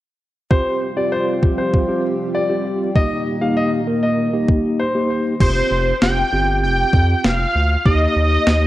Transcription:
0.51 2.93 C3 medium
0.51 2.93 F3 medium
0.51 5.37 G3 medium
0.51 0.90 C4 medium
0.51 0.90 F4 medium
0.51 2.93 F4 medium
0.51 0.90 G4 medium
0.51 5.37 G4 medium
0.51 0.75 C5 medium
0.51 kick loud
0.97 1.36 C4 medium
0.97 1.36 F4 medium
0.97 1.36 G4 medium
0.97 1.09 D5 medium
1.12 1.24 C5 medium
1.43 1.82 C4 medium
1.43 1.82 F4 medium
1.43 1.82 G4 medium
1.43 kick medium
1.58 2.01 C5 medium
1.74 kick medium
1.89 2.41 C4 medium
1.89 2.41 F4 medium
1.89 2.41 G4 medium
2.35 2.78 D5 medium
2.50 2.89 C4 medium
2.50 2.89 F4 medium
2.50 2.89 G4 medium
2.96 5.38 A#2 medium
2.96 5.38 D#3 medium
2.96 3.35 A#3 medium
2.96 3.35 D#4 medium
2.96 5.38 D#4 medium
2.96 3.35 G4 medium
2.96 3.19 D#5 loud
2.96 kick loud
3.41 3.81 A#3 medium
3.41 3.81 D#4 medium
3.41 3.81 G4 medium
3.41 3.53 F5 medium
3.57 3.69 D#5 medium
3.87 4.27 A#3 medium
3.87 4.27 D#4 medium
3.87 4.27 A#4 medium
4.03 4.46 D#5 medium
4.33 4.86 A#3 medium
4.33 4.86 D#4 medium
4.33 4.86 G4 medium
4.48 kick medium
4.79 5.23 C5 medium
4.95 5.34 A#3 medium
4.95 5.34 D#4 medium
4.95 5.34 G4 medium
5.40 5.62 F1 loud
5.40 5.93 C4 medium
5.40 5.93 F4 medium
5.40 5.93 G4 medium
5.40 5.98 C5 loud
5.40 kick loud
5.40 crash medium
5.71 5.93 F1 loud
6.02 6.23 F1 loud
6.02 6.28 C4 medium
6.02 6.28 F4 medium
6.02 6.28 G4 medium
6.02 6.59 G5 loud
6.02 snare loud
6.32 6.65 G1 medium
6.32 7.37 C4 medium
6.32 7.37 F4 medium
6.32 7.37 G4 medium
6.63 6.85 F1 loud
6.63 7.17 G5 loud
6.93 7.15 F2 medium
6.93 kick medium
7.17 7.26 G5 medium
7.24 7.46 F1 loud
7.24 7.85 F5 loud
7.24 snare loud
7.55 7.76 D2 medium
7.85 8.07 D#2 loud
7.85 8.64 A#3 medium
7.85 8.64 D#4 medium
7.85 8.64 G4 medium
7.85 8.67 D#5 loud
7.85 kick loud
8.16 8.38 D#2 loud
8.47 8.67 D#2 loud
8.47 snare loud

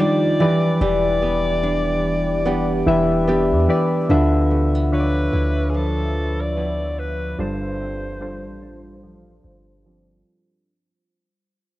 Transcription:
0.00 0.19 D#3 medium
0.00 0.40 D#3 medium
0.00 0.36 F3 medium
0.00 1.22 G3 medium
0.00 0.84 D4 medium
0.00 0.19 D#4 medium
0.00 0.20 F4 medium
0.00 0.50 F4 medium
0.00 0.20 G4 medium
0.00 0.37 G4 medium
0.00 0.20 D5 medium
0.00 4.06 D5 medium
0.00 0.82 D5 loud
0.40 1.73 E3 medium
0.40 0.81 E3 medium
0.40 4.06 E3 medium
0.40 1.73 E4 medium
0.40 4.06 G4 medium
0.40 1.73 G4 medium
0.40 1.73 B4 medium
0.40 1.74 D5 medium
0.81 2.83 E1 loud
0.81 4.09 E3 medium
0.81 2.45 G4 medium
0.81 3.65 D5 loud
1.22 2.45 B3 medium
1.63 2.46 D4 medium
2.45 3.27 B3 medium
2.45 3.28 D4 medium
2.45 3.28 G4 medium
2.86 3.53 E1 loud
2.86 3.48 E3 medium
2.86 3.48 E4 medium
2.86 3.48 G4 medium
2.86 3.48 B4 medium
2.86 3.49 E5 loud
3.28 4.54 B3 medium
3.28 4.50 D4 medium
3.28 4.20 G4 medium
3.51 3.68 E2 loud
3.68 4.00 E3 medium
3.68 4.00 E4 medium
3.68 4.00 G4 medium
3.68 4.00 B4 medium
3.68 4.01 D5 medium
4.09 5.29 D2 loud
4.09 4.71 D3 medium
4.09 7.60 D3 medium
4.09 7.35 F3 medium
4.09 4.71 D4 medium
4.09 4.71 F4 medium
4.09 7.36 B4 medium
4.09 4.72 B4 medium
4.09 7.35 E5 medium
4.09 4.72 E5 loud
4.51 4.75 A3 medium
4.75 6.56 B3 medium
4.92 6.10 D3 medium
4.92 6.10 D4 medium
4.92 6.10 F4 medium
4.92 6.11 B4 medium
4.92 5.71 B4 loud
4.92 5.00 C#5 medium
5.00 6.14 D5 medium
5.33 7.35 D2 loud
5.33 6.56 E4 medium
5.70 5.78 G#4 medium
5.74 6.56 F3 medium
5.74 6.42 A4 loud
6.41 7.00 D5 loud
6.56 9.03 F3 medium
6.56 7.48 B3 medium
6.56 7.49 E4 medium
6.99 7.39 B4 loud
7.38 8.46 G1 loud
7.38 10.89 G2 medium
7.38 8.00 G3 medium
7.38 10.64 G3 medium
7.38 8.00 D4 medium
7.38 10.64 F4 medium
7.38 8.00 F4 medium
7.38 8.00 A4 medium
7.38 10.64 C5 medium
7.38 9.82 C5 loud
7.38 8.01 C5 medium
7.80 9.86 C4 medium
8.21 9.39 G3 medium
8.21 9.39 D4 medium
8.21 9.39 F4 medium
8.21 9.39 A4 medium
8.21 9.40 C5 medium
8.45 9.40 A1 medium
8.62 9.86 D4 medium
9.03 9.85 F3 medium
9.44 10.23 G1 loud
9.86 11.28 F3 medium
9.86 11.28 C4 medium
9.86 11.28 D4 medium

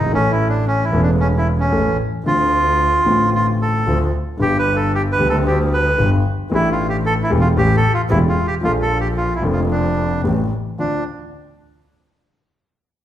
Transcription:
0.00 0.12 G1 medium
0.00 0.12 D#4 medium
0.06 0.13 G#1 medium
0.11 0.89 A1 medium
0.11 0.89 A2 medium
0.11 0.88 E3 medium
0.11 0.89 A3 medium
0.11 0.89 C#4 medium
0.11 0.32 C#4 loud
0.15 0.90 A4 medium
0.32 0.48 E4 medium
0.49 0.65 D4 medium
0.67 0.85 C#4 medium
0.85 1.01 E4 medium
0.91 1.69 E1 loud
0.91 1.69 E1 medium
0.91 1.69 E2 medium
0.91 1.68 E3 medium
0.91 1.68 A3 medium
0.91 1.69 C#4 medium
0.91 1.70 A4 medium
1.03 1.10 D4 medium
1.20 1.28 C#4 medium
1.38 1.48 E4 medium
1.60 1.97 C#4 medium
1.72 1.95 A1 medium
1.72 1.95 A1 loud
1.72 1.95 A2 medium
1.72 1.95 E3 medium
1.72 1.95 A3 medium
1.72 1.95 C#4 medium
1.72 1.95 A4 medium
2.24 3.02 D2 medium
2.24 2.25 D3 medium
2.24 3.02 D3 medium
2.24 3.02 A3 medium
2.24 3.03 C4 medium
2.24 3.30 F4 medium
2.28 3.03 F4 medium
3.04 3.82 A1 medium
3.04 3.83 A1 medium
3.04 3.83 A2 medium
3.04 3.82 D3 medium
3.04 3.82 A3 medium
3.04 3.83 C4 medium
3.08 3.84 F4 medium
3.35 3.47 F4 medium
3.62 3.98 A4 medium
3.86 4.09 D2 loud
3.86 4.09 D2 medium
3.86 4.09 D3 medium
3.86 4.09 A3 medium
3.86 4.09 C4 medium
3.86 4.09 F4 medium
4.37 5.15 G1 medium
4.37 5.15 G2 medium
4.37 5.14 D3 medium
4.37 5.15 G3 medium
4.37 5.16 B3 medium
4.37 5.16 G4 medium
4.42 4.57 G4 loud
4.59 4.76 B4 loud
4.76 4.92 A4 medium
4.95 5.02 G4 medium
5.12 5.28 B4 loud
5.18 5.95 D2 loud
5.18 5.95 D2 medium
5.18 5.95 D3 medium
5.18 5.95 G3 medium
5.18 5.95 B3 medium
5.18 5.96 G4 medium
5.30 5.37 A4 medium
5.47 5.59 G4 medium
5.73 6.10 B4 medium
5.98 6.21 G1 medium
5.98 6.21 G1 loud
5.98 6.21 G2 medium
5.98 6.21 D3 medium
5.98 6.21 G3 medium
5.98 6.21 B3 medium
5.98 6.21 G4 medium
6.50 7.27 A1 medium
6.50 7.27 A2 medium
6.50 7.26 E3 medium
6.50 7.27 A3 medium
6.50 7.27 D4 medium
6.54 6.70 E4 loud
6.54 7.28 G4 medium
6.72 6.87 F4 medium
6.89 6.97 G4 medium
7.06 7.14 A4 loud
7.23 7.31 E4 medium
7.30 7.53 E1 medium
7.30 7.53 E2 loud
7.30 7.53 E3 medium
7.30 7.53 A3 medium
7.30 7.53 D4 medium
7.30 7.53 G4 medium
7.41 7.48 F4 medium
7.56 7.79 A1 loud
7.56 7.80 A2 medium
7.56 7.79 E3 medium
7.56 7.79 A3 medium
7.56 7.79 C#4 medium
7.56 7.80 G4 medium
7.56 7.76 G4 loud
7.77 7.92 A4 loud
7.94 8.02 F4 loud
8.10 8.32 E1 loud
8.10 8.33 E1 medium
8.10 8.33 E2 medium
8.10 8.32 E3 medium
8.10 8.32 A3 medium
8.10 8.32 C#4 medium
8.10 8.19 E4 loud
8.10 8.33 G4 medium
8.29 8.47 F4 medium
8.47 8.55 G4 medium
8.61 9.39 A#1 medium
8.61 9.39 A#2 medium
8.61 9.38 F3 medium
8.61 9.39 A#3 medium
8.61 9.40 D4 medium
8.61 8.72 F4 loud
8.65 9.40 A4 medium
8.82 8.98 A4 medium
9.00 9.08 G4 medium
9.17 9.34 F4 medium
9.35 9.43 E4 medium
9.41 10.20 F1 medium
9.41 10.20 F1 loud
9.41 10.20 F2 medium
9.41 10.19 F3 medium
9.41 10.20 A#3 medium
9.41 10.21 D4 medium
9.45 10.21 A4 medium
9.53 9.61 F4 medium
9.71 10.21 D4 medium
10.24 10.47 A1 medium
10.24 10.47 A2 medium
10.24 10.47 E3 medium
10.24 10.47 A3 medium
10.24 10.47 C#4 medium
10.24 10.47 G4 medium
10.78 11.01 D2 medium
10.78 11.01 C4 soft
10.78 11.01 D4 soft
10.78 11.04 D4 medium
10.78 11.01 F4 medium

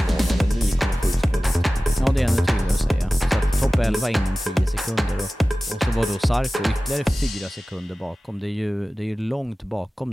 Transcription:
0.09 0.16 A#1 medium
0.09 snare medium
0.09 closed hi-hat medium
0.19 0.27 A#1 loud
0.19 snare medium
0.19 open hi-hat medium
0.19 ride medium
0.30 0.37 A#1 medium
0.30 snare medium
0.30 closed hi-hat medium
0.40 kick loud
0.40 closed hi-hat medium
0.51 0.58 F1 medium
0.51 cross-stick soft
0.51 closed hi-hat medium
0.61 0.68 F1 loud
0.61 open hi-hat loud
0.71 0.79 F1 medium
0.71 closed hi-hat medium
0.82 kick loud
0.82 cross-stick medium
0.82 clap loud
0.82 closed hi-hat medium
0.92 1.00 F1 medium
0.92 closed hi-hat medium
1.03 1.10 F1 loud
1.03 cross-stick soft
1.03 open hi-hat loud
1.13 1.20 F1 medium
1.13 closed hi-hat medium
1.23 kick loud
1.23 closed hi-hat medium
1.34 1.41 F1 medium
1.34 cross-stick medium
1.34 closed hi-hat medium
1.44 1.52 F1 loud
1.44 clap soft
1.44 open hi-hat loud
1.55 1.62 F2 medium
1.55 cross-stick soft
1.55 closed hi-hat medium
1.65 kick loud
1.65 clap loud
1.65 closed hi-hat medium
1.76 1.83 D#1 medium
1.76 closed hi-hat medium
1.86 1.93 D#1 loud
1.86 cross-stick medium
1.86 open hi-hat medium
1.96 2.04 D#1 medium
1.96 closed hi-hat medium
2.07 kick loud
2.07 cross-stick soft
2.07 closed hi-hat medium
2.17 2.25 F2 medium
2.17 closed hi-hat medium
2.28 2.35 F2 loud
2.28 open hi-hat loud
2.38 2.45 F2 medium
2.38 cross-stick medium
2.38 closed hi-hat medium
2.48 kick loud
2.48 clap loud
2.48 closed hi-hat medium
2.59 2.66 D#1 medium
2.59 cross-stick soft
2.59 closed hi-hat medium
2.69 2.77 D#1 loud
2.69 open hi-hat loud
2.80 2.87 D#1 medium
2.80 closed hi-hat medium
2.90 kick loud
2.90 cross-stick medium
2.90 closed hi-hat medium
3.01 3.08 D#1 medium
3.01 closed hi-hat medium
3.11 3.18 F1 loud
3.11 cross-stick soft
3.11 open hi-hat loud
3.21 3.29 F1 medium
3.21 clap soft
3.21 closed hi-hat medium
3.32 kick loud
3.32 clap loud
3.32 closed hi-hat medium
3.42 3.50 G1 medium
3.42 cross-stick medium
3.42 closed hi-hat medium
3.53 3.60 G1 loud
3.53 open hi-hat loud
3.63 3.70 G1 medium
3.63 cross-stick soft
3.63 closed hi-hat medium
3.74 kick loud
3.74 closed hi-hat medium
3.84 closed hi-hat medium
3.94 cross-stick medium
3.94 open hi-hat loud
4.05 closed hi-hat medium
4.15 kick loud
4.15 cross-stick soft
4.15 clap loud
4.15 closed hi-hat medium
4.26 closed hi-hat medium
4.36 open hi-hat loud
4.46 cross-stick medium
4.46 closed hi-hat medium
4.57 kick loud
4.57 closed hi-hat medium
4.67 cross-stick soft
4.67 closed hi-hat medium
4.78 clap soft
4.78 open hi-hat loud
4.88 closed hi-hat medium
4.99 kick loud
4.99 cross-stick medium
4.99 clap loud
4.99 closed hi-hat medium
5.09 closed hi-hat medium
5.19 cross-stick soft
5.19 open hi-hat loud
5.30 closed hi-hat medium
5.40 kick loud
5.40 closed hi-hat medium
5.51 cross-stick medium
5.51 closed hi-hat medium
5.61 open hi-hat loud
5.71 cross-stick soft
5.71 closed hi-hat medium
5.82 kick loud
5.82 clap loud
5.82 closed hi-hat medium
5.92 closed hi-hat medium
6.03 cross-stick medium
6.03 open hi-hat loud
6.13 closed hi-hat medium
6.24 kick loud
6.24 cross-stick soft
6.24 closed hi-hat medium
6.34 closed hi-hat medium
6.44 open hi-hat loud
6.55 cross-stick medium
6.55 clap soft
6.55 closed hi-hat medium
6.65 kick loud
6.65 clap loud
6.65 closed hi-hat medium
6.76 cross-stick soft
6.76 closed hi-hat medium
6.86 open hi-hat loud
6.96 closed hi-hat medium
7.07 7.26 F1 loud
7.07 kick loud
7.07 crash medium

